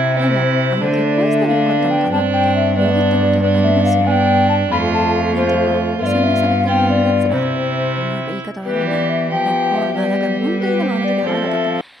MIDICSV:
0, 0, Header, 1, 5, 480
1, 0, Start_track
1, 0, Tempo, 432900
1, 910, Time_signature, 6, 3, 24, 8
1, 6666, Tempo, 437318
1, 13030, End_track
2, 0, Start_track
2, 0, Title_t, "Recorder"
2, 0, Program_c, 0, 74
2, 0, Note_on_c, 0, 76, 96
2, 189, Note_on_c, 0, 72, 88
2, 205, Note_off_c, 0, 76, 0
2, 903, Note_off_c, 0, 72, 0
2, 910, Note_on_c, 0, 72, 87
2, 1157, Note_on_c, 0, 74, 82
2, 1173, Note_off_c, 0, 72, 0
2, 1390, Note_on_c, 0, 76, 97
2, 1406, Note_off_c, 0, 74, 0
2, 1622, Note_off_c, 0, 76, 0
2, 1629, Note_on_c, 0, 77, 102
2, 2115, Note_on_c, 0, 79, 92
2, 2132, Note_off_c, 0, 77, 0
2, 2345, Note_off_c, 0, 79, 0
2, 2352, Note_on_c, 0, 81, 91
2, 2419, Note_off_c, 0, 81, 0
2, 2585, Note_on_c, 0, 79, 94
2, 2824, Note_off_c, 0, 79, 0
2, 2833, Note_on_c, 0, 76, 97
2, 3072, Note_on_c, 0, 74, 90
2, 3089, Note_off_c, 0, 76, 0
2, 3153, Note_on_c, 0, 76, 75
2, 3170, Note_off_c, 0, 74, 0
2, 3220, Note_on_c, 0, 74, 82
2, 3237, Note_off_c, 0, 76, 0
2, 3789, Note_off_c, 0, 74, 0
2, 3796, Note_on_c, 0, 74, 80
2, 3863, Note_off_c, 0, 74, 0
2, 4033, Note_on_c, 0, 76, 93
2, 4256, Note_off_c, 0, 76, 0
2, 4262, Note_on_c, 0, 77, 107
2, 4513, Note_on_c, 0, 80, 89
2, 4530, Note_off_c, 0, 77, 0
2, 4564, Note_on_c, 0, 79, 96
2, 4575, Note_off_c, 0, 80, 0
2, 4973, Note_off_c, 0, 79, 0
2, 4980, Note_on_c, 0, 81, 95
2, 5046, Note_off_c, 0, 81, 0
2, 5227, Note_on_c, 0, 83, 93
2, 5294, Note_off_c, 0, 83, 0
2, 5470, Note_on_c, 0, 81, 86
2, 5699, Note_off_c, 0, 81, 0
2, 5706, Note_on_c, 0, 77, 95
2, 5772, Note_off_c, 0, 77, 0
2, 5951, Note_on_c, 0, 72, 94
2, 6408, Note_off_c, 0, 72, 0
2, 6670, Note_on_c, 0, 76, 81
2, 6718, Note_on_c, 0, 74, 88
2, 6729, Note_off_c, 0, 76, 0
2, 6911, Note_on_c, 0, 76, 86
2, 6927, Note_off_c, 0, 74, 0
2, 7159, Note_on_c, 0, 77, 90
2, 7175, Note_off_c, 0, 76, 0
2, 7392, Note_off_c, 0, 77, 0
2, 7406, Note_on_c, 0, 79, 96
2, 7629, Note_off_c, 0, 79, 0
2, 7635, Note_on_c, 0, 74, 77
2, 8113, Note_on_c, 0, 72, 68
2, 8129, Note_off_c, 0, 74, 0
2, 8842, Note_off_c, 0, 72, 0
2, 9564, Note_on_c, 0, 71, 65
2, 9804, Note_on_c, 0, 74, 68
2, 9821, Note_off_c, 0, 71, 0
2, 10045, Note_on_c, 0, 76, 67
2, 10061, Note_off_c, 0, 74, 0
2, 10280, Note_off_c, 0, 76, 0
2, 10287, Note_on_c, 0, 79, 81
2, 10777, Note_on_c, 0, 76, 70
2, 10793, Note_off_c, 0, 79, 0
2, 10999, Note_off_c, 0, 76, 0
2, 11005, Note_on_c, 0, 74, 69
2, 11471, Note_off_c, 0, 74, 0
2, 11477, Note_on_c, 0, 69, 68
2, 11713, Note_on_c, 0, 71, 68
2, 11729, Note_off_c, 0, 69, 0
2, 11932, Note_off_c, 0, 71, 0
2, 11939, Note_on_c, 0, 72, 68
2, 12005, Note_off_c, 0, 72, 0
2, 12183, Note_on_c, 0, 74, 68
2, 12422, Note_on_c, 0, 72, 69
2, 12438, Note_off_c, 0, 74, 0
2, 12658, Note_on_c, 0, 76, 76
2, 12674, Note_off_c, 0, 72, 0
2, 12904, Note_on_c, 0, 77, 70
2, 12920, Note_off_c, 0, 76, 0
2, 13030, Note_off_c, 0, 77, 0
2, 13030, End_track
3, 0, Start_track
3, 0, Title_t, "Violin"
3, 0, Program_c, 1, 40
3, 0, Note_on_c, 1, 64, 71
3, 183, Note_off_c, 1, 64, 0
3, 190, Note_on_c, 1, 64, 67
3, 908, Note_on_c, 1, 62, 67
3, 924, Note_off_c, 1, 64, 0
3, 1627, Note_off_c, 1, 62, 0
3, 1633, Note_on_c, 1, 62, 67
3, 2339, Note_off_c, 1, 62, 0
3, 2348, Note_on_c, 1, 62, 74
3, 3056, Note_off_c, 1, 62, 0
3, 3068, Note_on_c, 1, 62, 74
3, 3775, Note_off_c, 1, 62, 0
3, 3804, Note_on_c, 1, 62, 71
3, 4502, Note_off_c, 1, 62, 0
3, 4510, Note_on_c, 1, 62, 77
3, 5233, Note_on_c, 1, 65, 63
3, 5250, Note_off_c, 1, 62, 0
3, 5942, Note_off_c, 1, 65, 0
3, 5948, Note_on_c, 1, 65, 67
3, 6654, Note_off_c, 1, 65, 0
3, 6674, Note_on_c, 1, 65, 70
3, 7375, Note_off_c, 1, 65, 0
3, 7381, Note_on_c, 1, 65, 61
3, 8095, Note_off_c, 1, 65, 0
3, 8111, Note_on_c, 1, 64, 63
3, 9321, Note_off_c, 1, 64, 0
3, 9574, Note_on_c, 1, 67, 56
3, 10245, Note_off_c, 1, 67, 0
3, 10285, Note_on_c, 1, 67, 50
3, 10981, Note_off_c, 1, 67, 0
3, 10987, Note_on_c, 1, 67, 54
3, 11696, Note_off_c, 1, 67, 0
3, 11708, Note_on_c, 1, 67, 58
3, 12436, Note_on_c, 1, 69, 54
3, 12452, Note_off_c, 1, 67, 0
3, 13030, Note_off_c, 1, 69, 0
3, 13030, End_track
4, 0, Start_track
4, 0, Title_t, "Trombone"
4, 0, Program_c, 2, 57
4, 0, Note_on_c, 2, 60, 64
4, 171, Note_off_c, 2, 60, 0
4, 186, Note_on_c, 2, 60, 67
4, 895, Note_off_c, 2, 60, 0
4, 906, Note_on_c, 2, 57, 65
4, 1616, Note_off_c, 2, 57, 0
4, 1628, Note_on_c, 2, 57, 73
4, 1984, Note_off_c, 2, 57, 0
4, 1991, Note_on_c, 2, 59, 60
4, 2348, Note_on_c, 2, 60, 73
4, 2365, Note_off_c, 2, 59, 0
4, 3060, Note_off_c, 2, 60, 0
4, 3066, Note_on_c, 2, 59, 76
4, 3774, Note_off_c, 2, 59, 0
4, 3790, Note_on_c, 2, 59, 72
4, 4325, Note_off_c, 2, 59, 0
4, 4514, Note_on_c, 2, 59, 77
4, 4970, Note_off_c, 2, 59, 0
4, 5231, Note_on_c, 2, 57, 74
4, 5904, Note_off_c, 2, 57, 0
4, 5944, Note_on_c, 2, 57, 69
4, 6663, Note_on_c, 2, 59, 67
4, 6680, Note_off_c, 2, 57, 0
4, 7377, Note_off_c, 2, 59, 0
4, 7383, Note_on_c, 2, 59, 65
4, 8096, Note_off_c, 2, 59, 0
4, 8108, Note_on_c, 2, 60, 65
4, 9300, Note_off_c, 2, 60, 0
4, 9563, Note_on_c, 2, 59, 59
4, 10239, Note_off_c, 2, 59, 0
4, 10283, Note_on_c, 2, 59, 61
4, 10984, Note_off_c, 2, 59, 0
4, 10990, Note_on_c, 2, 59, 55
4, 11697, Note_off_c, 2, 59, 0
4, 11709, Note_on_c, 2, 59, 57
4, 12414, Note_off_c, 2, 59, 0
4, 12431, Note_on_c, 2, 60, 56
4, 13030, Note_off_c, 2, 60, 0
4, 13030, End_track
5, 0, Start_track
5, 0, Title_t, "Cello"
5, 0, Program_c, 3, 42
5, 0, Note_on_c, 3, 48, 74
5, 882, Note_off_c, 3, 48, 0
5, 910, Note_on_c, 3, 50, 75
5, 2324, Note_off_c, 3, 50, 0
5, 2346, Note_on_c, 3, 43, 80
5, 5181, Note_off_c, 3, 43, 0
5, 5224, Note_on_c, 3, 41, 75
5, 6636, Note_off_c, 3, 41, 0
5, 6669, Note_on_c, 3, 43, 75
5, 8110, Note_on_c, 3, 48, 65
5, 8127, Note_off_c, 3, 43, 0
5, 9345, Note_off_c, 3, 48, 0
5, 9570, Note_on_c, 3, 52, 60
5, 10290, Note_on_c, 3, 53, 53
5, 10306, Note_off_c, 3, 52, 0
5, 10995, Note_off_c, 3, 53, 0
5, 11002, Note_on_c, 3, 55, 59
5, 12404, Note_off_c, 3, 55, 0
5, 12433, Note_on_c, 3, 53, 62
5, 13030, Note_off_c, 3, 53, 0
5, 13030, End_track
0, 0, End_of_file